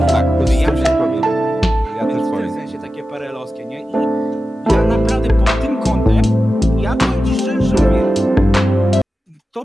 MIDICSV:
0, 0, Header, 1, 6, 480
1, 0, Start_track
1, 0, Key_signature, 0, "minor"
1, 0, Tempo, 769231
1, 1013, Time_signature, 4, 2, 24, 8
1, 5627, End_track
2, 0, Start_track
2, 0, Title_t, "Synth pluck"
2, 0, Program_c, 0, 84
2, 2929, Note_on_c, 0, 83, 81
2, 3414, Note_on_c, 0, 76, 64
2, 4713, Note_off_c, 0, 83, 0
2, 5068, Note_off_c, 0, 76, 0
2, 5333, Note_on_c, 0, 72, 64
2, 5571, Note_on_c, 0, 76, 61
2, 5627, Note_off_c, 0, 72, 0
2, 5627, Note_off_c, 0, 76, 0
2, 5627, End_track
3, 0, Start_track
3, 0, Title_t, "Felt piano"
3, 0, Program_c, 1, 0
3, 0, Control_c, 1, 64, 127
3, 0, Note_on_c, 1, 52, 54
3, 0, Note_on_c, 1, 60, 66
3, 0, Note_on_c, 1, 62, 64
3, 0, Note_on_c, 1, 71, 52
3, 0, Note_on_c, 1, 72, 85
3, 0, Note_on_c, 1, 74, 84
3, 8, Note_on_c, 1, 77, 77
3, 47, Note_on_c, 1, 76, 97
3, 63, Note_on_c, 1, 64, 79
3, 513, Note_off_c, 1, 64, 0
3, 518, Note_off_c, 1, 76, 0
3, 528, Note_on_c, 1, 76, 101
3, 543, Note_on_c, 1, 64, 80
3, 762, Note_off_c, 1, 64, 0
3, 767, Note_on_c, 1, 81, 96
3, 778, Note_off_c, 1, 76, 0
3, 783, Note_on_c, 1, 69, 72
3, 1022, Note_off_c, 1, 62, 0
3, 1022, Control_c, 1, 64, 0
3, 1023, Note_off_c, 1, 52, 0
3, 1023, Note_off_c, 1, 60, 0
3, 1024, Note_off_c, 1, 77, 0
3, 1025, Note_off_c, 1, 72, 0
3, 1026, Note_off_c, 1, 71, 0
3, 1028, Note_off_c, 1, 74, 0
3, 1137, Control_c, 1, 64, 127
3, 1255, Note_on_c, 1, 57, 58
3, 1259, Note_on_c, 1, 60, 51
3, 1262, Note_on_c, 1, 62, 65
3, 1949, Note_off_c, 1, 57, 0
3, 1951, Note_off_c, 1, 60, 0
3, 1952, Note_off_c, 1, 62, 0
3, 2425, Note_off_c, 1, 81, 0
3, 2433, Note_off_c, 1, 69, 0
3, 2455, Note_on_c, 1, 57, 50
3, 2457, Note_on_c, 1, 60, 49
3, 2461, Note_on_c, 1, 62, 60
3, 2670, Note_off_c, 1, 57, 0
3, 2671, Note_off_c, 1, 60, 0
3, 2673, Note_off_c, 1, 62, 0
3, 2908, Note_on_c, 1, 57, 80
3, 2923, Note_on_c, 1, 64, 75
3, 2937, Note_on_c, 1, 67, 75
3, 2941, Control_c, 1, 64, 0
3, 2951, Note_on_c, 1, 71, 71
3, 2966, Note_on_c, 1, 72, 87
3, 3057, Control_c, 1, 64, 127
3, 4815, Note_off_c, 1, 57, 0
3, 4823, Note_off_c, 1, 64, 0
3, 4830, Note_off_c, 1, 67, 0
3, 4830, Note_on_c, 1, 55, 79
3, 4837, Note_off_c, 1, 71, 0
3, 4841, Note_on_c, 1, 62, 71
3, 4844, Note_off_c, 1, 72, 0
3, 4853, Note_on_c, 1, 64, 73
3, 4860, Control_c, 1, 64, 0
3, 4865, Note_on_c, 1, 65, 72
3, 4875, Note_on_c, 1, 69, 73
3, 4887, Note_on_c, 1, 72, 88
3, 4982, Control_c, 1, 64, 127
3, 5627, Note_off_c, 1, 55, 0
3, 5627, Note_off_c, 1, 62, 0
3, 5627, Note_off_c, 1, 64, 0
3, 5627, Note_off_c, 1, 65, 0
3, 5627, Note_off_c, 1, 69, 0
3, 5627, Note_off_c, 1, 72, 0
3, 5627, End_track
4, 0, Start_track
4, 0, Title_t, "Analog synth pad"
4, 0, Program_c, 2, 89
4, 0, Note_on_c, 2, 48, 80
4, 0, Note_on_c, 2, 55, 81
4, 0, Note_on_c, 2, 60, 74
4, 0, Note_on_c, 2, 62, 72
4, 0, Note_on_c, 2, 64, 92
4, 988, Note_off_c, 2, 55, 0
4, 992, Note_off_c, 2, 48, 0
4, 992, Note_off_c, 2, 60, 0
4, 993, Note_off_c, 2, 62, 0
4, 993, Note_off_c, 2, 64, 0
4, 2933, Note_on_c, 2, 55, 83
4, 2933, Note_on_c, 2, 60, 89
4, 2935, Note_on_c, 2, 57, 74
4, 4835, Note_off_c, 2, 57, 0
4, 4854, Note_on_c, 2, 53, 79
4, 5627, Note_off_c, 2, 53, 0
4, 5627, Note_off_c, 2, 55, 0
4, 5627, Note_off_c, 2, 60, 0
4, 5627, End_track
5, 0, Start_track
5, 0, Title_t, "FM bass"
5, 0, Program_c, 3, 39
5, 0, Note_on_c, 3, 40, 89
5, 292, Note_on_c, 3, 36, 89
5, 301, Note_off_c, 3, 40, 0
5, 588, Note_off_c, 3, 36, 0
5, 2933, Note_on_c, 3, 33, 113
5, 3517, Note_off_c, 3, 33, 0
5, 3652, Note_on_c, 3, 35, 90
5, 3756, Note_off_c, 3, 35, 0
5, 3781, Note_on_c, 3, 45, 100
5, 4062, Note_off_c, 3, 45, 0
5, 4131, Note_on_c, 3, 33, 95
5, 4323, Note_off_c, 3, 33, 0
5, 4373, Note_on_c, 3, 35, 97
5, 4565, Note_off_c, 3, 35, 0
5, 4744, Note_on_c, 3, 29, 90
5, 4831, Note_off_c, 3, 29, 0
5, 4852, Note_on_c, 3, 31, 114
5, 4956, Note_off_c, 3, 31, 0
5, 5095, Note_on_c, 3, 43, 49
5, 5146, Note_off_c, 3, 43, 0
5, 5223, Note_on_c, 3, 43, 104
5, 5627, Note_off_c, 3, 43, 0
5, 5627, End_track
6, 0, Start_track
6, 0, Title_t, "Drums"
6, 54, Note_on_c, 9, 42, 76
6, 117, Note_off_c, 9, 42, 0
6, 291, Note_on_c, 9, 36, 97
6, 293, Note_on_c, 9, 42, 63
6, 353, Note_off_c, 9, 36, 0
6, 356, Note_off_c, 9, 42, 0
6, 426, Note_on_c, 9, 37, 93
6, 488, Note_off_c, 9, 37, 0
6, 533, Note_on_c, 9, 42, 66
6, 539, Note_on_c, 9, 26, 114
6, 596, Note_off_c, 9, 42, 0
6, 601, Note_off_c, 9, 26, 0
6, 1013, Note_on_c, 9, 36, 109
6, 1017, Note_on_c, 9, 38, 91
6, 1075, Note_off_c, 9, 36, 0
6, 1080, Note_off_c, 9, 38, 0
6, 2932, Note_on_c, 9, 36, 116
6, 2932, Note_on_c, 9, 42, 73
6, 2994, Note_off_c, 9, 42, 0
6, 2995, Note_off_c, 9, 36, 0
6, 3173, Note_on_c, 9, 42, 70
6, 3236, Note_off_c, 9, 42, 0
6, 3303, Note_on_c, 9, 36, 93
6, 3305, Note_on_c, 9, 37, 70
6, 3365, Note_off_c, 9, 36, 0
6, 3367, Note_off_c, 9, 37, 0
6, 3412, Note_on_c, 9, 42, 62
6, 3417, Note_on_c, 9, 39, 108
6, 3475, Note_off_c, 9, 42, 0
6, 3479, Note_off_c, 9, 39, 0
6, 3653, Note_on_c, 9, 42, 69
6, 3716, Note_off_c, 9, 42, 0
6, 3781, Note_on_c, 9, 36, 101
6, 3843, Note_off_c, 9, 36, 0
6, 3892, Note_on_c, 9, 42, 77
6, 3954, Note_off_c, 9, 42, 0
6, 4130, Note_on_c, 9, 36, 94
6, 4131, Note_on_c, 9, 42, 70
6, 4192, Note_off_c, 9, 36, 0
6, 4194, Note_off_c, 9, 42, 0
6, 4370, Note_on_c, 9, 42, 71
6, 4375, Note_on_c, 9, 39, 113
6, 4432, Note_off_c, 9, 42, 0
6, 4437, Note_off_c, 9, 39, 0
6, 4611, Note_on_c, 9, 42, 69
6, 4673, Note_off_c, 9, 42, 0
6, 4851, Note_on_c, 9, 42, 74
6, 4852, Note_on_c, 9, 36, 115
6, 4913, Note_off_c, 9, 42, 0
6, 4914, Note_off_c, 9, 36, 0
6, 5092, Note_on_c, 9, 42, 67
6, 5154, Note_off_c, 9, 42, 0
6, 5223, Note_on_c, 9, 36, 99
6, 5224, Note_on_c, 9, 37, 73
6, 5285, Note_off_c, 9, 36, 0
6, 5286, Note_off_c, 9, 37, 0
6, 5332, Note_on_c, 9, 42, 64
6, 5337, Note_on_c, 9, 39, 116
6, 5394, Note_off_c, 9, 42, 0
6, 5399, Note_off_c, 9, 39, 0
6, 5572, Note_on_c, 9, 42, 66
6, 5627, Note_off_c, 9, 42, 0
6, 5627, End_track
0, 0, End_of_file